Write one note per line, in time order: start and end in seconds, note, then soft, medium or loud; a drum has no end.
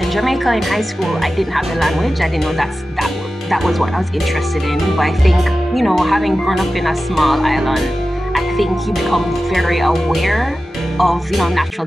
0.00 0.61 C2 medium
0.00 0.60 F4 medium
0.00 kick soft
0.00 ride medium
0.62 1.20 G2 medium
0.62 kick soft
0.62 hi-hat pedal medium
0.62 ride medium
1.02 1.20 E3 medium
1.02 1.21 A#3 medium
1.02 1.21 D4 medium
1.02 ride soft
1.21 1.41 E2 medium
1.21 kick soft
1.21 ride soft
1.41 1.62 C2 medium
1.60 1.80 A#1 medium
1.60 snare soft
1.81 2.39 D2 medium
1.81 2.17 E3 soft
1.81 2.18 A#3 medium
1.81 2.18 D4 medium
1.81 kick soft
1.81 hi-hat pedal medium
1.81 ride medium
2.22 ride soft
2.41 2.99 C2 medium
2.41 kick soft
2.41 ride medium
3.00 3.58 G2 medium
3.00 kick soft
3.00 hi-hat pedal medium
3.00 ride medium
3.41 ride soft
3.60 4.18 F2 medium
3.60 3.96 F3 medium
3.60 3.96 A3 medium
3.60 3.96 D#4 medium
3.60 3.97 G4 medium
3.60 kick soft
3.60 ride medium
4.20 4.77 D#2 medium
4.20 4.62 G4 medium
4.20 kick soft
4.20 hi-hat pedal medium
4.20 ride medium
4.60 4.79 A4 medium
4.60 ride soft
4.79 5.37 F2 medium
4.79 5.14 F3 medium
4.79 5.15 A3 medium
4.79 5.15 D#4 medium
4.79 5.15 G4 medium
4.79 5.17 G4 medium
4.79 kick soft
4.79 ride medium
5.19 5.75 F4 medium
5.19 kick medium
5.19 crash medium
5.37 5.75 D2 medium
5.37 hi-hat pedal medium
5.77 5.87 D2 soft
5.77 6.35 D#4 medium
5.98 6.56 C2 medium
5.98 kick soft
5.98 ride soft
6.39 6.99 F4 medium
6.57 7.15 A#1 medium
6.57 kick soft
6.57 hi-hat pedal medium
6.57 ride medium
6.97 7.16 G4 medium
6.97 ride soft
7.17 7.74 A1 medium
7.17 7.79 D#4 medium
7.17 kick soft
7.17 ride medium
7.56 7.74 F3 medium
7.56 7.74 A3 medium
7.56 7.75 D#4 medium
7.56 7.75 G4 medium
7.76 8.34 G1 medium
7.76 8.18 F4 medium
7.76 kick soft
7.76 hi-hat pedal medium
7.76 ride medium
8.17 8.35 F#4 medium
8.36 8.93 A1 medium
8.36 10.11 F4 medium
8.36 kick soft
8.36 ride soft
8.95 9.14 C2 medium
8.95 9.31 F3 medium
8.95 9.31 A3 medium
8.95 9.32 D#4 medium
8.95 9.32 G4 medium
8.95 kick soft
8.95 hi-hat pedal soft
8.95 ride medium
9.14 9.34 A1 medium
9.34 9.53 F1 medium
9.34 ride soft
9.54 10.12 D#2 medium
9.54 kick soft
9.54 ride medium
9.95 ride soft
10.14 10.51 D2 medium
10.14 kick soft
10.14 hi-hat pedal soft
10.14 ride medium
10.54 10.64 D2 soft
10.74 11.31 C2 medium
10.74 11.10 E3 soft
10.74 11.10 A#3 medium
10.74 11.10 D4 medium
10.74 kick soft
10.74 ride soft
11.33 11.70 E2 medium
11.33 kick soft
11.33 hi-hat pedal medium
11.33 ride medium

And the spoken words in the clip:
in Jamaica in high school, I didn't have the language. I didn't know that's that that was what I was interested in. But I think, you know, having grown up in a small island, I think you become very aware of you know natural